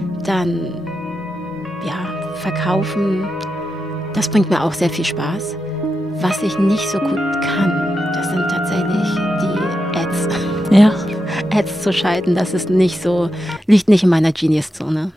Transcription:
Already playing: D#3 G#3 D#4 C#5 D#5
0.01 F3
0.40 G#4 B4
0.87 B4
1.65 C#5
2.05 D#5
2.45 D#5
2.82 C#5
3.23 B4
5.83 D#4
6.31 D#5
6.38 C#5
6.78 D#5
7.01 C#4
7.17 A#4 F5
7.57 F5
7.61 F3
7.97 F#5
8.37 F5
8.93 G#3
9.17 D#5
9.56 C#5
10.12 F3
10.87 C#5
13.20 F#5
13.30 B3
13.49 A#4

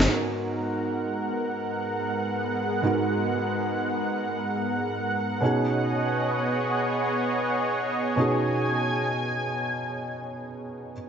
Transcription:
Already playing: D#4
0.00 snare, high conga
0.06 G#2 G#3 B3 D#4 F#4 A#4 F#5
0.10 A#4
2.82 G#2 B3 D#4 F#4
2.86 A#4
5.41 B2 B3 C#4 D#4 F#4 G#4 C#5 D#5
5.45 G#4
8.16 B2 C#4 D#4 F#4 G#5
8.20 G#4

